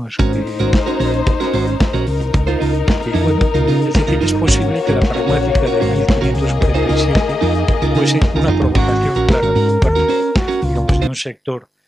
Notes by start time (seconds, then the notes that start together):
0.19 G#1 C#4 D#4 F#4 A#4 C5, kick, closed hi-hat
0.33 muted clean electric guitar stroke, closed hi-hat
0.47 muted clean electric guitar stroke, open hi-hat
0.59 G#1 C#4 F#4 A#4, closed hi-hat
0.73 muted clean electric guitar stroke, kick, snare
0.86 C#4 F#4 A#4, closed hi-hat
1.00 A#1 C#4 F#4 A#4, open hi-hat
1.14 muted clean electric guitar stroke, closed hi-hat
1.27 muted clean electric guitar stroke, kick, closed hi-hat
1.40 C#4 F#4 A#4, snare, closed hi-hat
1.53 G#1 C#4 F#4 C5, open hi-hat
1.67 muted clean electric guitar stroke, closed hi-hat
1.80 muted clean electric guitar stroke, kick, snare
1.93 A#1 C#4 F#4 A#4, closed hi-hat
2.06 C#2 D#4 A#4, muted clean electric guitar stroke, open hi-hat
2.20 C2, muted clean electric guitar stroke, closed hi-hat
2.34 C#2, muted clean electric guitar stroke, kick, closed hi-hat
2.47 D#4 F4 C5, closed hi-hat
2.60 C#2 D#4 F4 A#4, open hi-hat
2.74 muted clean electric guitar stroke, closed hi-hat
2.87 muted clean electric guitar stroke, kick, snare
3.00 muted clean electric guitar stroke, closed hi-hat
3.14 F2 D#4 F4 A#4, open hi-hat
3.28 muted clean electric guitar stroke, closed hi-hat
3.41 muted clean electric guitar stroke, kick, closed hi-hat
3.54 C#2 D#4 F4 A#4, closed hi-hat
3.68 C#3 D#4 F4 A#4, open hi-hat
3.81 muted clean electric guitar stroke, closed hi-hat
3.94 muted clean electric guitar stroke, kick, snare
4.07 C#2 D#4 F4 A#4, closed hi-hat
4.21 F#1 D#4 F4 A#4, open hi-hat
4.34 G1, muted clean electric guitar stroke, closed hi-hat
4.47 G#1 A#3 C#4 F#4 A#4 C#5, kick, closed hi-hat
4.60 muted clean electric guitar stroke, closed hi-hat
4.74 muted clean electric guitar stroke, open hi-hat
4.87 G#1 C#4 F#4 A#4, closed hi-hat
5.01 muted clean electric guitar stroke, kick, snare
5.14 C#4 F#4 A#4, closed hi-hat
5.27 A#1 C#4 F#4 A#4, open hi-hat
5.40 muted clean electric guitar stroke, closed hi-hat
5.53 muted clean electric guitar stroke, kick, closed hi-hat
5.67 C#4 F#4 A#4, closed hi-hat
5.80 G#1 C#4 F#4 C5, open hi-hat
5.94 muted clean electric guitar stroke, closed hi-hat
6.08 muted clean electric guitar stroke, kick, snare
6.21 A#1 C#4 F#4 A#4, closed hi-hat
6.34 C#2 A#3 G#4 D#5, muted clean electric guitar stroke, open hi-hat
6.48 C2, muted clean electric guitar stroke, closed hi-hat
6.61 C#2, muted clean electric guitar stroke, kick, closed hi-hat
6.75 D#4 F4 C5, closed hi-hat
6.88 C#2 D#4 F4 A#4, open hi-hat
7.01 muted clean electric guitar stroke, closed hi-hat
7.15 muted clean electric guitar stroke, kick, snare
7.29 muted clean electric guitar stroke, closed hi-hat
7.41 F2 D#4 F4 A#4, open hi-hat
7.55 muted clean electric guitar stroke, closed hi-hat
7.68 muted clean electric guitar stroke, kick, closed hi-hat
7.82 C#2 D#4 F4 A#4, closed hi-hat
7.95 C#3 D#4 F4 A#4, open hi-hat
8.09 muted clean electric guitar stroke, closed hi-hat
8.22 muted clean electric guitar stroke, kick, snare
8.35 C#2 D#4 F4 A#4
8.48 F#1 D#4 F4 A#4, mid tom
8.62 G1, muted clean electric guitar stroke, floor tom
8.75 G#1 C#4 F#4 A#4, kick, crash
8.88 muted clean electric guitar stroke, closed hi-hat
9.02 muted clean electric guitar stroke, open hi-hat
9.15 A#1 C#4 F#4 A#4, closed hi-hat
9.29 A#4, muted clean electric guitar stroke, kick, snare
9.42 G#1 C#4 F#4 A#4, closed hi-hat
9.55 G#2 C#4 F#4 A#4, open hi-hat
9.69 muted clean electric guitar stroke, closed hi-hat
9.82 D#2 A#4, muted clean electric guitar stroke, kick, closed hi-hat
9.95 C#4 F#4 A#4, snare, closed hi-hat
10.08 C#4 F#4 C5, open hi-hat
10.22 muted clean electric guitar stroke, closed hi-hat
10.35 F#4, muted clean electric guitar stroke, kick, snare
10.48 C#4 F#4 A#4, closed hi-hat
10.62 C#2 F4, muted clean electric guitar stroke, open hi-hat
10.76 muted clean electric guitar stroke, closed hi-hat
10.88 C#2, muted clean electric guitar stroke, kick, closed hi-hat
11.02 D#4 F4 C5, closed hi-hat